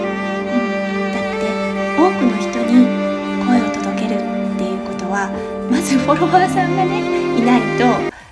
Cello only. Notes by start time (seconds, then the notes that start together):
0.04 G4
0.47 G4
1.33 A4
1.77 G4
2.21 F4
2.64 D4
2.73 D#4
2.78 D4
3.97 A#3
5.70 D4
6.58 F4
7.44 G4
8.02 D#4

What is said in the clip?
うん。だって多くの人に声を届けるっていうことはまずフォロワーさんがねいないと